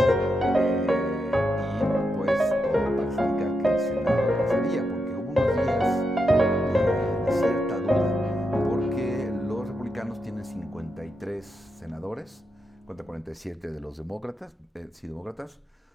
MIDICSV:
0, 0, Header, 1, 2, 480
1, 0, Start_track
1, 0, Key_signature, -5, "major"
1, 0, Tempo, 441826
1, 9, Time_signature, 3, 2, 24, 8
1, 1449, Tempo, 478088
1, 2409, Tempo, 454890
1, 3849, Tempo, 432277
1, 6249, Tempo, 473934
1, 7209, Tempo, 530035
1, 7689, Tempo, 612245
1, 8169, Tempo, 634249
1, 11049, Tempo, 594648
1, 12254, End_track
2, 0, Start_track
2, 0, Title_t, "Grand piano"
2, 0, Program_c, 0, 0
2, 0, Note_on_c, 0, 30, 60
2, 92, Note_on_c, 0, 70, 68
2, 103, Note_on_c, 0, 66, 47
2, 187, Control_c, 0, 64, 127
2, 439, Note_off_c, 0, 66, 0
2, 449, Note_on_c, 0, 78, 79
2, 451, Note_off_c, 0, 30, 0
2, 459, Note_off_c, 0, 70, 0
2, 467, Note_on_c, 0, 54, 43
2, 469, Note_on_c, 0, 58, 42
2, 473, Note_on_c, 0, 61, 51
2, 485, Control_c, 0, 64, 0
2, 586, Note_off_c, 0, 78, 0
2, 595, Note_on_c, 0, 75, 74
2, 609, Note_on_c, 0, 72, 54
2, 949, Note_off_c, 0, 72, 0
2, 962, Note_on_c, 0, 73, 72
2, 967, Note_off_c, 0, 75, 0
2, 976, Note_on_c, 0, 70, 55
2, 1403, Note_off_c, 0, 54, 0
2, 1405, Note_off_c, 0, 58, 0
2, 1407, Note_off_c, 0, 61, 0
2, 1420, Note_off_c, 0, 70, 0
2, 1429, Note_off_c, 0, 73, 0
2, 1446, Note_on_c, 0, 73, 77
2, 1453, Note_on_c, 0, 68, 56
2, 1458, Note_on_c, 0, 32, 50
2, 1670, Control_c, 0, 64, 127
2, 1890, Note_off_c, 0, 68, 0
2, 1912, Note_off_c, 0, 32, 0
2, 1920, Note_off_c, 0, 73, 0
2, 1923, Note_on_c, 0, 72, 50
2, 1932, Note_on_c, 0, 51, 37
2, 1933, Control_c, 0, 64, 0
2, 1933, Note_on_c, 0, 56, 33
2, 1942, Note_on_c, 0, 60, 45
2, 2000, Note_off_c, 0, 72, 0
2, 2019, Note_on_c, 0, 73, 47
2, 2066, Note_on_c, 0, 72, 53
2, 2083, Note_on_c, 0, 68, 38
2, 2085, Note_off_c, 0, 73, 0
2, 2390, Note_off_c, 0, 68, 0
2, 2398, Note_on_c, 0, 73, 83
2, 2404, Note_off_c, 0, 72, 0
2, 2525, Note_on_c, 0, 75, 62
2, 2527, Note_off_c, 0, 73, 0
2, 2644, Note_on_c, 0, 73, 59
2, 2651, Note_off_c, 0, 75, 0
2, 2770, Note_off_c, 0, 73, 0
2, 2776, Note_on_c, 0, 72, 57
2, 2854, Note_off_c, 0, 51, 0
2, 2854, Note_off_c, 0, 56, 0
2, 2859, Note_off_c, 0, 60, 0
2, 2886, Note_on_c, 0, 70, 69
2, 2891, Note_off_c, 0, 72, 0
2, 2895, Note_on_c, 0, 37, 46
2, 3002, Note_off_c, 0, 70, 0
2, 3009, Note_on_c, 0, 68, 49
2, 3017, Note_on_c, 0, 65, 36
2, 3114, Control_c, 0, 64, 127
2, 3346, Note_off_c, 0, 65, 0
2, 3349, Note_on_c, 0, 77, 65
2, 3352, Note_off_c, 0, 37, 0
2, 3359, Note_on_c, 0, 53, 36
2, 3363, Note_on_c, 0, 73, 45
2, 3367, Note_off_c, 0, 68, 0
2, 3371, Note_on_c, 0, 56, 36
2, 3373, Control_c, 0, 64, 0
2, 3373, Note_on_c, 0, 61, 40
2, 3816, Note_off_c, 0, 73, 0
2, 3839, Note_on_c, 0, 75, 77
2, 3842, Note_off_c, 0, 77, 0
2, 3850, Note_on_c, 0, 72, 61
2, 4180, Note_off_c, 0, 72, 0
2, 4197, Note_on_c, 0, 72, 50
2, 4200, Note_off_c, 0, 75, 0
2, 4275, Note_off_c, 0, 53, 0
2, 4281, Note_off_c, 0, 56, 0
2, 4282, Note_off_c, 0, 61, 0
2, 4310, Note_on_c, 0, 73, 71
2, 4317, Note_off_c, 0, 72, 0
2, 4323, Note_on_c, 0, 34, 47
2, 4433, Note_off_c, 0, 73, 0
2, 4434, Note_on_c, 0, 72, 59
2, 4542, Control_c, 0, 64, 127
2, 4549, Note_on_c, 0, 70, 54
2, 4557, Note_off_c, 0, 72, 0
2, 4667, Note_on_c, 0, 72, 57
2, 4678, Note_off_c, 0, 70, 0
2, 4790, Note_on_c, 0, 73, 61
2, 4795, Note_off_c, 0, 34, 0
2, 4800, Note_off_c, 0, 72, 0
2, 4803, Note_on_c, 0, 54, 36
2, 4803, Note_on_c, 0, 70, 44
2, 4810, Note_on_c, 0, 58, 36
2, 4811, Note_on_c, 0, 61, 41
2, 4818, Control_c, 0, 64, 0
2, 5482, Note_off_c, 0, 70, 0
2, 5520, Note_off_c, 0, 73, 0
2, 5710, Note_off_c, 0, 54, 0
2, 5713, Note_off_c, 0, 58, 0
2, 5714, Note_off_c, 0, 61, 0
2, 5747, Note_on_c, 0, 72, 86
2, 5755, Note_on_c, 0, 30, 56
2, 5868, Note_off_c, 0, 72, 0
2, 5877, Note_on_c, 0, 70, 57
2, 5946, Control_c, 0, 64, 127
2, 5981, Note_on_c, 0, 73, 63
2, 5996, Note_off_c, 0, 70, 0
2, 6096, Note_on_c, 0, 77, 66
2, 6113, Note_off_c, 0, 73, 0
2, 6234, Note_off_c, 0, 30, 0
2, 6237, Note_on_c, 0, 78, 79
2, 6239, Note_off_c, 0, 77, 0
2, 6251, Note_on_c, 0, 54, 42
2, 6254, Note_on_c, 0, 73, 55
2, 6259, Control_c, 0, 64, 0
2, 6261, Note_on_c, 0, 58, 46
2, 6263, Note_on_c, 0, 61, 46
2, 6591, Note_off_c, 0, 73, 0
2, 6607, Note_on_c, 0, 77, 74
2, 6609, Note_off_c, 0, 78, 0
2, 6695, Note_off_c, 0, 54, 0
2, 6700, Note_off_c, 0, 58, 0
2, 6701, Note_off_c, 0, 61, 0
2, 6722, Note_on_c, 0, 75, 89
2, 6726, Note_on_c, 0, 54, 49
2, 6731, Note_off_c, 0, 77, 0
2, 6733, Note_on_c, 0, 30, 60
2, 6739, Note_on_c, 0, 58, 43
2, 6743, Note_on_c, 0, 63, 44
2, 6835, Note_on_c, 0, 73, 82
2, 6844, Note_on_c, 0, 70, 56
2, 6848, Note_off_c, 0, 75, 0
2, 6926, Control_c, 0, 64, 127
2, 7165, Note_off_c, 0, 54, 0
2, 7172, Note_off_c, 0, 58, 0
2, 7173, Note_off_c, 0, 63, 0
2, 7180, Note_off_c, 0, 70, 0
2, 7194, Note_on_c, 0, 72, 79
2, 7195, Note_off_c, 0, 30, 0
2, 7201, Note_off_c, 0, 73, 0
2, 7204, Note_on_c, 0, 32, 50
2, 7219, Control_c, 0, 64, 0
2, 7307, Note_on_c, 0, 70, 65
2, 7313, Note_off_c, 0, 72, 0
2, 7321, Note_on_c, 0, 66, 52
2, 7391, Control_c, 0, 64, 127
2, 7665, Note_off_c, 0, 66, 0
2, 7670, Note_on_c, 0, 72, 64
2, 7673, Note_off_c, 0, 32, 0
2, 7684, Note_off_c, 0, 70, 0
2, 7684, Note_on_c, 0, 61, 40
2, 7685, Note_on_c, 0, 53, 42
2, 7685, Note_on_c, 0, 65, 45
2, 7705, Control_c, 0, 64, 0
2, 7794, Note_on_c, 0, 73, 66
2, 7799, Note_off_c, 0, 72, 0
2, 7803, Note_on_c, 0, 70, 50
2, 8136, Note_off_c, 0, 53, 0
2, 8136, Note_off_c, 0, 61, 0
2, 8136, Note_off_c, 0, 65, 0
2, 8142, Note_off_c, 0, 70, 0
2, 8151, Note_on_c, 0, 75, 66
2, 8163, Note_off_c, 0, 73, 0
2, 8163, Note_on_c, 0, 32, 52
2, 8165, Note_on_c, 0, 54, 39
2, 8165, Note_on_c, 0, 72, 53
2, 8167, Note_on_c, 0, 60, 39
2, 8173, Note_on_c, 0, 65, 38
2, 8405, Control_c, 0, 64, 127
2, 8624, Note_off_c, 0, 54, 0
2, 8624, Note_off_c, 0, 72, 0
2, 8625, Note_off_c, 0, 60, 0
2, 8628, Note_off_c, 0, 65, 0
2, 8638, Note_on_c, 0, 37, 44
2, 8639, Note_off_c, 0, 32, 0
2, 8640, Note_on_c, 0, 73, 44
2, 8641, Note_on_c, 0, 44, 37
2, 8642, Note_on_c, 0, 53, 35
2, 8645, Note_on_c, 0, 61, 35
2, 8646, Note_on_c, 0, 56, 34
2, 8646, Note_on_c, 0, 65, 36
2, 8648, Note_off_c, 0, 75, 0
2, 8668, Control_c, 0, 64, 0
2, 8829, Control_c, 0, 64, 127
2, 10964, Note_off_c, 0, 37, 0
2, 10967, Note_off_c, 0, 44, 0
2, 10967, Note_off_c, 0, 73, 0
2, 10969, Note_off_c, 0, 53, 0
2, 10972, Note_off_c, 0, 61, 0
2, 10973, Note_off_c, 0, 56, 0
2, 10973, Note_off_c, 0, 65, 0
2, 12254, End_track
0, 0, End_of_file